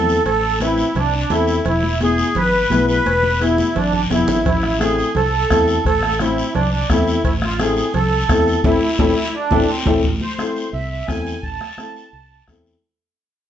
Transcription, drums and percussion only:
0.09 short guiro
0.26 cowbell, long guiro
0.60 cowbell, high conga, short guiro
0.78 short guiro
0.95 cowbell, low conga, long guiro
1.30 cowbell, high conga, low timbale, short guiro
1.47 short guiro
1.65 cowbell, low conga, long guiro
1.83 high conga
2.00 cowbell, high conga, short guiro
2.18 short guiro
2.35 cowbell, low conga, long guiro
2.70 cowbell, high conga, low conga, short guiro
2.88 short guiro
3.06 cowbell, high conga, long guiro
3.23 high conga
3.42 cowbell, short guiro
3.58 high conga, short guiro
3.76 cowbell, low conga, long guiro
3.93 low conga
4.10 cowbell, low conga, low timbale, short guiro
4.28 low conga, short guiro
4.45 bombo low, cowbell, low conga, long guiro
4.63 bombo rim, high conga
4.81 bombo rim, cowbell, high conga, short guiro
4.99 short guiro
5.15 cowbell, low conga, long guiro
5.50 bombo low, bombo rim, cowbell, high conga, low timbale, short guiro
5.68 short guiro
5.85 bombo low, cowbell, long guiro
6.03 bombo rim, high conga
6.19 bombo rim, cowbell, high conga, short guiro
6.38 short guiro
6.55 cowbell, low conga, long guiro
6.90 bombo low, bombo rim, cowbell, high conga, short guiro
7.08 short guiro
7.24 bombo low, cowbell, long guiro
7.42 bombo rim, high conga
7.59 bombo rim, cowbell, high conga, short guiro
7.77 short guiro
7.94 cowbell, low conga, long guiro
8.29 bombo low, bombo rim, cowbell, high conga, low timbale, short guiro
8.48 short guiro
8.64 bombo low, high conga, high timbale, long guiro
8.99 bombo low, high conga, high timbale, long guiro
9.51 bombo low, high conga, high timbale, long guiro
9.86 bombo low, high conga, high timbale, long guiro
10.04 bombo low, long guiro
10.20 high conga
10.39 bombo rim, high conga, short guiro
10.56 short guiro
10.74 long guiro
11.08 bombo low, bombo rim, high conga, short guiro
11.27 short guiro
11.43 bombo low, long guiro
11.61 bombo rim, high conga
11.78 bombo rim, high conga, short guiro
11.96 short guiro
12.14 long guiro
12.47 bombo low, bombo rim, high conga, short guiro
12.66 short guiro

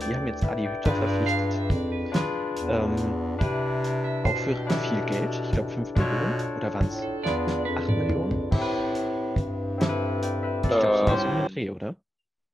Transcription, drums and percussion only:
0.01 closed hi-hat
0.41 kick, closed hi-hat
0.85 kick, closed hi-hat
1.29 closed hi-hat
1.70 kick, closed hi-hat
2.14 snare, closed hi-hat
2.57 closed hi-hat
2.97 closed hi-hat
3.41 kick, closed hi-hat
3.84 closed hi-hat
4.25 kick, closed hi-hat
4.70 snare, closed hi-hat
5.12 closed hi-hat
5.53 kick, closed hi-hat
5.97 kick, closed hi-hat
6.39 closed hi-hat
6.81 kick, closed hi-hat
7.26 snare
7.47 snare
7.89 mid tom
8.10 mid tom
8.31 floor tom
8.52 kick, crash
8.95 closed hi-hat
9.36 kick, closed hi-hat
9.81 snare, closed hi-hat
10.23 closed hi-hat
10.63 kick, closed hi-hat
11.07 kick, closed hi-hat

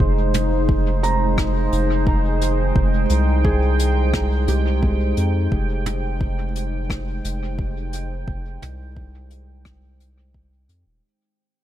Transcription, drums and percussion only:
0.00 kick
0.34 closed hi-hat, mid tom
0.69 kick
1.04 closed hi-hat
1.38 kick, cross-stick
1.73 closed hi-hat
2.07 kick
2.41 closed hi-hat
2.76 kick
3.10 closed hi-hat
3.45 kick
3.79 closed hi-hat
4.14 kick, cross-stick
4.48 closed hi-hat
4.83 kick
5.17 closed hi-hat
5.52 kick
5.86 closed hi-hat, mid tom
6.21 kick
6.56 closed hi-hat
6.90 kick, cross-stick
7.25 closed hi-hat
7.59 kick
7.93 closed hi-hat
8.28 kick
8.62 closed hi-hat, mid tom
8.96 kick
9.31 closed hi-hat
9.65 kick, cross-stick
10.00 closed hi-hat
10.34 kick
10.69 closed hi-hat

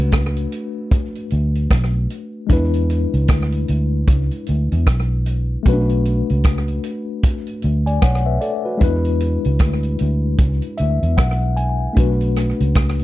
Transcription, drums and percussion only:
0.12 kick, cross-stick, closed hi-hat
0.37 closed hi-hat
0.52 closed hi-hat
0.91 kick, closed hi-hat
1.15 closed hi-hat
1.30 closed hi-hat
1.55 closed hi-hat
1.71 kick, cross-stick, closed hi-hat
2.10 closed hi-hat
2.49 kick, closed hi-hat
2.74 closed hi-hat
2.90 closed hi-hat
3.14 closed hi-hat
3.28 kick, cross-stick, closed hi-hat
3.52 closed hi-hat
3.68 closed hi-hat
4.07 kick, closed hi-hat
4.31 closed hi-hat
4.46 closed hi-hat
4.72 closed hi-hat
4.87 kick, cross-stick, closed hi-hat
5.26 closed hi-hat
5.65 kick, closed hi-hat
5.89 closed hi-hat
6.05 closed hi-hat
6.29 closed hi-hat
6.44 kick, cross-stick, closed hi-hat
6.68 closed hi-hat
6.84 closed hi-hat
7.23 kick, closed hi-hat
7.47 closed hi-hat
7.62 closed hi-hat
7.87 closed hi-hat
8.02 kick, cross-stick, closed hi-hat
8.41 closed hi-hat
8.81 kick, closed hi-hat
9.05 closed hi-hat
9.20 closed hi-hat
9.44 closed hi-hat
9.59 kick, cross-stick, closed hi-hat
9.83 closed hi-hat
9.99 closed hi-hat
10.38 kick, closed hi-hat
10.62 closed hi-hat
10.78 closed hi-hat
11.03 closed hi-hat
11.18 kick, cross-stick, closed hi-hat
11.57 closed hi-hat
11.97 kick, closed hi-hat
12.21 closed hi-hat
12.36 cross-stick, closed hi-hat
12.60 closed hi-hat
12.75 kick, cross-stick, closed hi-hat
12.99 closed hi-hat

